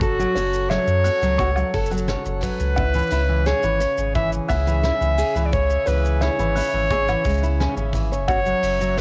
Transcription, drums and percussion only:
0.01 kick loud
0.01 shaker medium
0.20 shaker soft
0.35 open hi-hat medium
0.35 shaker medium
0.53 shaker soft
0.71 snare loud
0.71 shaker medium
0.88 shaker soft
1.04 open hi-hat loud
1.04 shaker medium
1.22 shaker soft
1.39 kick loud
1.39 shaker medium
1.56 low woodblock medium
1.56 shaker soft
1.74 kick medium
1.74 open hi-hat medium
1.74 shaker soft
1.86 shaker medium
1.91 shaker soft
1.97 shaker medium
2.08 snare loud
2.08 shaker medium
2.25 shaker soft
2.40 kick medium
2.40 open hi-hat medium
2.40 shaker medium
2.60 shaker medium
2.77 kick loud
2.77 shaker medium
2.94 shaker soft
2.98 shaker soft
3.02 shaker soft
3.07 open hi-hat medium
3.07 shaker soft
3.11 shaker soft
3.11 shaker medium
3.15 shaker soft
3.24 shaker soft
3.46 snare loud
3.46 shaker medium
3.63 shaker soft
3.80 open hi-hat medium
3.80 shaker medium
3.98 shaker medium
4.15 kick loud
4.15 snare soft
4.15 shaker medium
4.32 shaker soft
4.49 kick medium
4.49 open hi-hat medium
4.49 low woodblock medium
4.49 shaker medium
4.67 shaker soft
4.83 snare medium
4.83 shaker medium
5.02 shaker soft
5.18 open hi-hat medium
5.18 shaker medium
5.36 shaker medium
5.53 kick loud
5.53 shaker medium
5.70 shaker soft
5.87 open hi-hat medium
5.87 shaker medium
6.05 shaker soft
6.21 snare loud
6.21 shaker medium
6.39 shaker soft
6.56 open hi-hat medium
6.56 shaker medium
6.60 shaker medium
6.62 shaker soft
6.64 shaker soft
6.69 shaker soft
6.71 shaker soft
6.91 kick loud
6.91 shaker soft
6.91 shaker medium
7.08 snare soft
7.08 low woodblock medium
7.08 shaker soft
7.25 kick medium
7.25 open hi-hat medium
7.25 shaker medium
7.29 shaker medium
7.34 shaker medium
7.38 shaker soft
7.43 shaker soft
7.60 snare medium
7.60 shaker medium
7.77 shaker soft
7.93 kick medium
7.93 open hi-hat medium
7.93 shaker medium
8.13 shaker medium
8.28 kick loud
8.28 shaker medium
8.46 shaker soft
8.63 open hi-hat medium
8.63 shaker medium
8.81 shaker medium

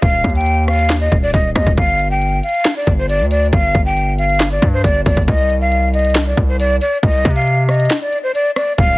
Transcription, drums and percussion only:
0.02 kick loud
0.02 closed hi-hat medium
0.24 kick loud
0.24 closed hi-hat medium
0.30 closed hi-hat medium
0.35 closed hi-hat medium
0.41 closed hi-hat medium
0.46 closed hi-hat medium
0.68 cross-stick medium
0.68 closed hi-hat soft
0.74 closed hi-hat medium
0.79 closed hi-hat medium
0.84 closed hi-hat medium
0.90 snare loud
0.90 clap loud
0.90 closed hi-hat medium
1.12 kick loud
1.12 closed hi-hat medium
1.34 kick loud
1.34 closed hi-hat medium
1.56 kick loud
1.56 cross-stick medium
1.56 open hi-hat medium
1.67 kick loud
1.78 kick loud
1.78 closed hi-hat medium
1.99 closed hi-hat medium
2.22 closed hi-hat medium
2.43 closed hi-hat medium
2.49 closed hi-hat medium
2.54 closed hi-hat medium
2.60 closed hi-hat medium
2.65 snare loud
2.65 clap loud
2.65 closed hi-hat medium
2.87 kick loud
2.87 closed hi-hat medium
3.09 closed hi-hat medium
3.31 closed hi-hat medium
3.53 kick loud
3.53 closed hi-hat medium
3.75 kick loud
3.75 closed hi-hat medium
3.97 closed hi-hat medium
4.18 closed hi-hat medium
4.24 closed hi-hat medium
4.29 closed hi-hat medium
4.35 closed hi-hat medium
4.40 snare loud
4.40 clap loud
4.40 closed hi-hat medium
4.62 kick loud
4.62 closed hi-hat medium
4.84 kick loud
4.84 closed hi-hat medium
5.06 kick medium
5.06 open hi-hat medium
5.17 kick loud
5.28 kick loud
5.28 closed hi-hat medium
5.50 closed hi-hat medium
5.72 closed hi-hat medium
5.94 closed hi-hat medium
5.99 closed hi-hat medium
6.05 closed hi-hat medium
6.10 closed hi-hat medium
6.15 snare loud
6.15 clap loud
6.15 closed hi-hat medium
6.37 kick loud
6.37 closed hi-hat medium
6.60 closed hi-hat medium
6.81 closed hi-hat medium
7.03 kick loud
7.03 closed hi-hat medium
7.25 kick loud
7.25 closed hi-hat medium
7.30 closed hi-hat medium
7.36 closed hi-hat medium
7.41 closed hi-hat medium
7.47 closed hi-hat medium
7.69 cross-stick medium
7.69 closed hi-hat soft
7.74 closed hi-hat medium
7.80 closed hi-hat medium
7.85 closed hi-hat medium
7.91 snare loud
7.91 clap loud
7.91 closed hi-hat medium
8.12 closed hi-hat medium
8.35 closed hi-hat medium
8.56 cross-stick loud
8.56 open hi-hat medium
8.78 kick loud
8.78 closed hi-hat medium

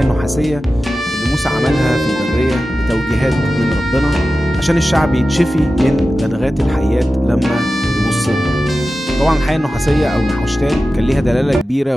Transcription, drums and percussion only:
0.01 kick loud
0.01 closed hi-hat medium
0.01 low conga medium
0.42 closed hi-hat medium
0.42 high conga medium
0.64 kick medium
0.84 finger snap medium
0.84 snare loud
0.84 closed hi-hat medium
0.84 muted conga soft
1.06 muted conga soft
1.06 high conga medium
1.25 kick medium
1.25 closed hi-hat medium
1.25 low conga medium
1.47 high conga medium
1.66 kick medium
1.66 closed hi-hat medium
2.08 closed hi-hat medium
2.08 high conga medium
2.28 high conga medium
2.50 finger snap medium
2.50 snare loud
2.50 closed hi-hat medium
2.69 muted conga soft
2.69 high conga medium
2.89 closed hi-hat medium
2.89 low conga medium
3.11 kick medium
3.30 closed hi-hat medium
3.30 muted conga soft
3.30 low conga medium
3.56 snare soft
3.72 kick medium
3.72 closed hi-hat medium
3.72 high conga medium
3.96 snare soft
4.12 finger snap medium
4.12 snare loud
4.12 closed hi-hat medium
4.12 muted conga soft
4.35 muted conga soft
4.35 high conga medium
4.54 kick medium
4.54 open hi-hat soft
4.54 low conga medium
4.76 high conga medium
4.95 kick medium
4.95 closed hi-hat loud
4.95 muted conga soft
5.17 muted conga soft
5.37 closed hi-hat medium
5.37 high conga medium
5.57 kick medium
5.57 snare soft
5.57 high conga medium
5.77 finger snap medium
5.77 snare loud
5.77 closed hi-hat medium
5.77 muted conga soft
5.99 kick medium
5.99 muted conga soft
5.99 high conga medium
6.18 closed hi-hat medium
6.18 low conga medium
6.59 kick loud
6.59 closed hi-hat medium
6.59 muted conga soft
6.59 low conga medium
6.80 muted conga soft
7.00 closed hi-hat medium
7.00 high conga medium
7.42 finger snap medium
7.42 snare loud
7.42 closed hi-hat medium
7.42 muted conga soft
7.64 muted conga soft
7.64 high conga medium
7.82 kick medium
7.82 closed hi-hat medium
7.82 low conga medium
8.04 high conga medium
8.24 closed hi-hat loud
8.24 muted conga soft
8.46 kick medium
8.46 muted conga soft
8.66 closed hi-hat medium
8.66 high conga medium
8.86 closed hi-hat soft
8.86 high conga medium
9.07 finger snap medium
9.07 snare loud
9.07 closed hi-hat medium
9.27 muted conga soft
9.27 high conga medium
9.47 closed hi-hat medium
9.47 low conga medium
9.87 kick loud
9.87 closed hi-hat medium
9.87 muted conga soft
9.87 low conga medium
10.09 muted conga soft
10.29 closed hi-hat medium
10.29 high conga medium
10.70 finger snap medium
10.70 snare loud
10.70 closed hi-hat medium
10.70 muted conga soft
10.92 muted conga soft
10.92 high conga medium
11.11 kick medium
11.11 closed hi-hat medium
11.11 low conga medium
11.33 high conga medium
11.53 closed hi-hat medium

